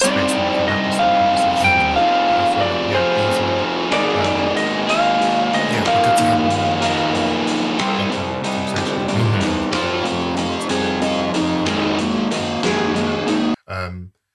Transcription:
<<
  \new Staff \with { instrumentName = "Lead electric guitar" } { \time 6/8 \key c \minor \tempo 4. = 62 d''4 ees''8 f''4 g''8 | f''4 d''8 c''4 r8 | d''4 ees''8 f''4 ees''8 | f''2~ f''8 r8 |
r2. | r2. | r2. | }
  \new Staff \with { instrumentName = "Distorted electric guitar" } { \time 6/8 \key c \minor <c g c' ees' g'>4. <c g c' ees' g'>4. | <f c' f' aes'>4. <f c' f' aes'>4. | <aes bes ees' aes'>4. <aes bes ees' aes'>4. | <ees f bes ees' bes'>4. <ees f bes ees' bes'>4. |
<c g c'>8 <c g>8 <c g>8 <c g>8 <c g>8 <c g>8 | <f c' f'>8 <f c'>8 <f c'>8 <f c'>8 <f c'>8 <f c'>8 | <aes bes ees'>8 <aes bes>8 <aes bes>8 <aes bes>8 <aes bes>8 <aes bes>8 | }
  \new Staff \with { instrumentName = "Steel-string acoustic guitar" } { \clef bass \time 6/8 \key c \minor <c g c'>8 <c g>8 <c g>8 <c g>8 <c g>8 <c g>8 | <f c' ees'>8 <f c'>8 <f c'>8 <f c'>8 <f c'>8 <f c'>8 | <aes bes ees'>8 <aes bes>8 <aes bes>8 <aes bes>8 <aes bes>8 aes8 | <ees f bes>8 <ees f>8 f8 <ees f>8 f8 <ees f>8 |
c4 ees'8 g'8 d''8 ees'8 | f4 ees'8 aes'8 ees''8 ees'8 | aes4 ees'8 aes'8 ees''8 ees'8 | }
  \new Staff \with { instrumentName = "Picked electric bass" } { \clef bass \time 6/8 \key c \minor c,4 c,8 c,8 c,8 c,8 | f,,8 f,,8 f,,8 f,,8 f,,4 | aes,,4 aes,,8 aes,,8 aes,,8 d,8 | ees,8 ees,8 ees,8 ees,8 b,,4 |
c,8 c,8 c,8 g,,8 g,,8 e,8 | f,,8 f,,8 f,,8 c,8 c,8 f,,8 | aes,,8 aes,,8 aes,,8 ees,8 ees,8 aes,,8 | }
  \new DrumStaff \with { instrumentName = "Drums" } \drummode { \time 6/8 r4. r4. | r4. r4. | <hh bd>8 <hh bd>8 hh8 hh8 hh8 hh8 | <hh bd>8 <hh bd>8 hh8 hh8 hh8 hh8 |
<hh bd>8 hh8 hh8 <hh bd>8 hh8 hh8 | <hh bd>8 hh8 hh8 hh8 hh8 hh8 | <hh bd>8 hh8 hh8 <hh bd sn>8 hh8 hh8 | }
>>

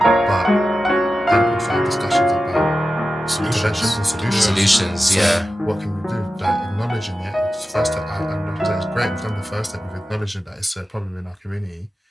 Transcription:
<<
  \new Staff \with { instrumentName = "Grand piano" } { \time 6/8 \key bes \phrygian \tempo 4. = 47 << { bes''8 ges''8 ges''8 f''8 ges''8 f''8 | ees''2~ ees''8 r8 | \key gis \minor r4. gis''8 fis''8 dis''8 | dis''4 e''8 fis''4 r8 | } \\ { <bes' des'' f''>8 ges'8 ges'8 f'8 ges'8 f'8 | <ees' g' bes'>2~ <ees' g' bes'>8 r8 | r2. | b'4. r4. | } >> }
  \new Staff \with { instrumentName = "Grand piano" } { \clef bass \time 6/8 \key bes \phrygian <bes,, bes,>8 aes8 des'8 bes,8 des8 des'8 | <ees,, ees,>8 bes,8 ees8 bes8 g8 bes,8 | \key gis \minor gis,8 dis8 fis8 b4. | dis,8 dis8 fis8 b4. | }
>>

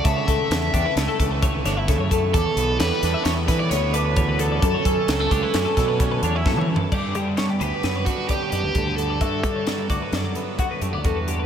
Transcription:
<<
  \new Staff \with { instrumentName = "Clean electric guitar" } { \time 5/4 \key g \lydian \tempo 4 = 131 a'16 cis''16 a'8 b'16 a'16 g'16 b'16 cis''16 a'16 a'16 b'16 cis''16 b'16 cis''16 e''16 a'16 cis''16 a'8 | d''16 cis''16 b'16 a'16 cis''16 b'8 e''8 d''16 b'16 cis''16 b'16 a'16 d''16 b'16 cis''16 b'16 a'16 d''16 | a'16 cis''16 a'8 b'16 a'16 g'16 b'16 cis''16 a'16 a'16 b'16 cis''16 b'16 cis''16 e''16 a'16 cis''16 a'8 | d''8 g'16 b'16 d''16 g'16 b'16 d''16 b'16 cis''16 b'8 d''16 cis''16 d''16 b'16 a'16 b'16 g'16 d''16 |
e''8 d''16 cis''16 d''16 b'16 d''16 b'16 d''16 d''16 b'8 fis'16 b'16 g'16 d''16 a'16 b'16 g'16 b'16 | }
  \new Staff \with { instrumentName = "Overdriven electric guitar" } { \time 5/4 \key g \lydian e''2 r2. | a'4 b'4 cis''8 b'16 d''16 cis''8 b'4 a'8~ | a'1 r4 | r4 cis''8 b'4 fis'8 g'8 g'4 a'8~ |
a'4. r2. r8 | }
  \new Staff \with { instrumentName = "Clean electric guitar" } { \time 5/4 \key g \lydian << { a8 a4 d'16 e'16 a4 a8 d'16 e'8. a8 | r8 b8 g8 d'8 b4 b8 d'4 b8 | r8 cis'8 fis16 a16 d'16 e'16 cis'4 cis'8 d'16 e'4~ e'16 | g'4 b8 g'8 b8 d'8 d'8 d'8 d'4 |
fis'4 fis8 fis'8 fis8 b8 fis'8 a16 b16 fis'4 | } \\ { cis2~ cis8 e4. cis4 | e,2~ e,8 e4. e,4 | fis,2~ fis,8 fis4. e,8 fis,8 | g,8 d2.~ d8 g,8 d8 |
g,8 d2.~ d8 g,8 d8 | } >> }
  \new Staff \with { instrumentName = "Fingered electric bass" } { \clef bass \time 5/4 \key g \lydian cis,16 r16 cis,16 r16 e,8 e,16 r16 cis,16 r16 cis,4 g,,8 cis,16 fis,8. | e,16 r16 b,,8 e,16 r16 e,16 r16 e,8 e8 d,2 | fis,16 r16 fis,16 r16 cis,8 cis,16 r16 fis,16 r16 b,4 e,8 fis,16 e8 r16 | g,8 g4 d,16 r16 fis,8 r4 fis,16 d,16 d,4 |
g,8 g4 d,16 r16 fis,8 r4 fis,16 d,16 e,4 | }
  \new DrumStaff \with { instrumentName = "Drums" } \drummode { \time 5/4 <hh bd>8 <hh bd>8 <hh sn>8 <hh bd>8 <hh sn>8 <hh bd>8 <hh bd>8 <hh sn>8 <hh bd sn>8 <hh bd>8 | <hh bd>8 hh8 <hh sn>8 <hh sn>8 <hh sn>8 <hh bd sn>8 <hh sn>8 hh8 <hh bd>8 hh8 | <hh bd>8 <hh bd>8 <hh sn>8 <hh bd>8 <hh sn>8 <hh bd sn>8 <hh bd>8 hh8 \tuplet 3/2 { <bd sn>8 toml8 tomfh8 } | <cymc bd>8 hh8 <hh sn>8 hh8 <hh sn>8 <hh bd>8 <hh bd>8 hh8 <hh bd>8 hh8 |
<hh bd>8 <hh bd>8 <hh sn>8 <hh bd>8 <hh sn>8 hh8 <hh bd>8 hh8 <hh bd>8 hh8 | }
>>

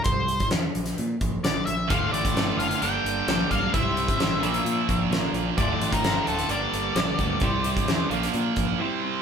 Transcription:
<<
  \new Staff \with { instrumentName = "Lead electric guitar" } { \time 4/4 \key bes \lydian \tempo 4 = 130 c''4 r2 d''8 e''8 | f''8 d''4 f''8 g''4. f''8 | e''2.~ e''8 r8 | d''8. bes'8. a'8 d''2~ |
d''2. r4 | }
  \new Staff \with { instrumentName = "Clean electric guitar" } { \time 4/4 \key bes \lydian r1 | <d, a, d a f'>8 <d a f'>8 <a, d a f'>8 <d a f'>8 <g, d g bes d' g'>4 <g, d g bes d' g'>8 <g bes d' g'>8 | <c g c' e' g' c''>8 <c' e' g' c''>8 <c' e' g' c''>8 <bes, f bes d' f' bes'>4. <bes, f bes d' f' bes'>8 <bes d' f' bes'>8 | <d, a, d a f'>8 <d f'>8 <a, d a f'>8 <d a f'>8 <g, d g bes d' g'>4 <g, d g bes d' g'>8 <g bes d' g'>8 |
<c g c' e' g' c''>8 <c' e' g' c''>8 <c' e' g' c''>8 <bes, f bes d' f' bes'>4. <c g c' e' g' c''>8 <c' e' g' c''>8 | }
  \new Staff \with { instrumentName = "Distorted electric guitar" } { \clef bass \time 4/4 \key bes \lydian r1 | <d, a, d>2 <g, d g>2 | <c g c'>4. <bes, f bes>2~ <bes, f bes>8 | <d, a, d>2 <g, d g>2 |
<c g c'>4. <bes, f bes>4. <c g c'>4 | }
  \new Staff \with { instrumentName = "Picked electric bass" } { \clef bass \time 4/4 \key bes \lydian c,4 e,8 bes,,8 bes,8 bes,,8 bes,,8 bes,,8 | d,,8 a,,8 g,,8 fis,,8 g,,8 g,,8 bes,,8 b,,8 | c,4 a,,8 bes,,8 bes,8 bes,,8 bes,,8 bes,,8 | d,,8 a,,8 g,,8 d,,8 g,,8 g,,8 bes,,8 d,8 |
c,4 e,8 bes,,8 bes,8 bes,,8 r4 | }
  \new DrumStaff \with { instrumentName = "Drums" } \drummode { \time 4/4 <hh bd>8 hh16 <hh bd>16 <hh sn>8 hh16 <hh sn>16 hh8 <hh bd>8 <hh sn>8 hh8 | <hh bd>8 hh16 <hh bd>16 <hh sn>8 hh16 hh16 hh8 hh8 <hh sn>8 <hh bd>8 | <hh bd>8 hh16 <hh bd>16 <hh sn>8 hh16 hh16 hh8 <hh bd>8 <hh sn>8 hh8 | <hh bd>8 hh16 <hh bd>16 <hh sn>8 hh16 hh16 hh8 hh8 <hh sn>8 <hh bd>8 |
<hh bd>8 hh16 <hh bd>16 <hh sn>8 hh16 <hh sn>16 hh8 <hh bd>8 r4 | }
>>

